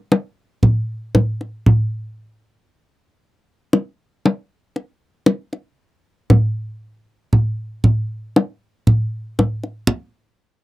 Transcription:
0.12 kendang high
0.63 kendang slap, kendang low
1.15 kendang slap, kendang high, kendang low
1.41 kendang slap
1.66 kendang low
3.73 kendang high
4.26 kendang high
4.76 kendang slap
5.26 kendang slap, kendang high
5.53 kendang slap
6.30 kendang high, kendang low
7.33 kendang low
7.84 kendang low
8.36 kendang high
8.87 kendang slap, kendang low
9.39 kendang slap, kendang high, kendang low
9.64 kendang slap
9.87 kendang low

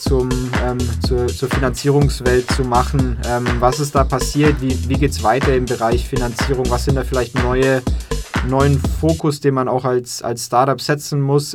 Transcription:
0.06 A1, kick, closed hi-hat, tambourine
0.20 closed hi-hat
0.31 G1, cross-stick, open hi-hat, tambourine
0.44 snare
0.55 kick, snare, clap, closed hi-hat, tambourine
0.69 closed hi-hat
0.80 E2, open hi-hat, tambourine
0.93 closed hi-hat
1.04 kick, closed hi-hat, tambourine
1.18 closed hi-hat
1.28 open hi-hat, tambourine
1.42 snare
1.52 kick, snare, clap, closed hi-hat, tambourine
1.66 A1
1.77 snare, open hi-hat, tambourine
2.02 F1, kick, closed hi-hat, tambourine
2.15 closed hi-hat
2.26 C2, cross-stick, open hi-hat, tambourine
2.39 snare, open hi-hat
2.50 kick, snare, clap, closed hi-hat, tambourine
2.64 closed hi-hat
2.74 C2, snare, open hi-hat, tambourine
2.88 snare, closed hi-hat
2.99 kick, closed hi-hat, tambourine
3.23 open hi-hat, tambourine
3.48 kick, snare, clap, closed hi-hat, tambourine
3.61 F1
3.72 cross-stick, open hi-hat, tambourine
3.86 closed hi-hat
3.96 A1, kick, closed hi-hat, tambourine
4.10 closed hi-hat
4.21 G1, cross-stick, open hi-hat, tambourine
4.34 snare
4.45 kick, snare, clap, closed hi-hat, tambourine
4.59 closed hi-hat
4.70 E2, open hi-hat, tambourine
4.83 closed hi-hat
4.94 kick, closed hi-hat, tambourine
5.07 closed hi-hat
5.19 open hi-hat, tambourine
5.32 snare
5.43 kick, snare, clap, closed hi-hat, tambourine
5.56 A1
5.67 snare, open hi-hat, tambourine
5.91 E1, kick, closed hi-hat, tambourine
6.05 closed hi-hat
6.16 D1, cross-stick, open hi-hat, tambourine
6.30 snare
6.40 kick, snare, clap, closed hi-hat, tambourine
6.54 closed hi-hat
6.65 B1, snare, open hi-hat, tambourine
6.78 snare, closed hi-hat
6.89 kick, closed hi-hat, tambourine
7.14 open hi-hat, tambourine
7.38 kick, snare, clap, closed hi-hat, tambourine
7.52 E1
7.62 cross-stick, open hi-hat, tambourine
7.76 closed hi-hat
7.87 A1, kick, closed hi-hat, tambourine
8.00 closed hi-hat
8.11 G1, cross-stick, open hi-hat, tambourine
8.24 snare
8.36 kick, snare, clap, closed hi-hat, tambourine
8.49 closed hi-hat
8.60 E2, open hi-hat, tambourine
8.73 closed hi-hat
8.84 kick, closed hi-hat, tambourine
8.99 closed hi-hat
9.09 open hi-hat, tambourine

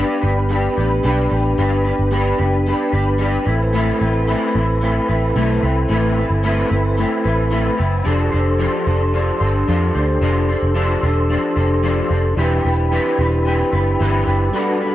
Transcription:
Already playing: G3 B3 D4 G4 B4
0.21 G1 D4 G4 B4
0.49 G3 D4 G4 B4
0.76 A1 D4 G4 B4
1.03 B1 G3 D4 G4 B4
1.31 A1 D4 G4 B4
1.58 G1 G3 D4 G4 B4
1.84 D4 G4 B4
1.99 G1
2.11 G3 D4 G4 B4
2.38 F#1 D4 G4 B4
2.66 G3 D4 G4 B4
2.92 G1 D4 G4 B4
3.19 G3 D4 G4 B4
3.46 A1 C4 E4 A4 B4
3.51 B4
3.73 A3 C4 E4 B4
4.00 A1 C4 E4 B4
4.27 A3 C4 E4 B4
4.55 A1 C4 E4 B4
4.81 A3 C4 E4 B4
5.08 A1 C4 E4 B4
5.36 B1 A3 C4 E4 B4
5.62 C2 C4 E4 B4
5.89 A1 A3 C4 E4 B4
6.17 C4 E4 B4
6.30 G1
6.43 A3 C4 E4 B4
6.69 G1 C4 E4 B4
6.97 A3 C4 E4 B4
7.24 A1 C4 E4 B4
7.51 A3 C4 E4 B4
7.77 F#1 C4 E4 B4
8.03 F1 F3 D4 G4 A4 C5
8.09 C5
8.32 F1 D4 A4 C5
8.59 F3 D4 A4 C5
8.86 F1 D4 A4 C5
9.13 F3 D4 A4 C5
9.40 G1 D4 A4 C5
9.67 F2 F3 D4 A4 C5
9.94 D2 D4 A4 C5
10.21 F1 F3 D4 A4 C5
10.48 D4 A4 C5
10.63 F1
10.75 F3 D4 A4 C5
11.02 E1 D4 A4 C5
11.29 F3 D4 A4 C5
11.56 F1 D4 A4 C5
11.82 F3 D4 A4 C5
12.10 F1 D4 A4 C5
12.36 E1 E3 C4 D4 E4 G4 B4
12.40 B4
12.64 E1 C4 G4 B4
12.92 E3 C4 G4 B4
13.19 E1 C4 G4 B4
13.45 E3 C4 G4 B4
13.73 F#1 C4 G4 B4
14.00 G1 E3 C4 G4 B4
14.27 F#1 C4 G4 B4
14.51 G3 D4 F#4 A4
14.55 F#4 B4
14.81 D4 F#4 B4

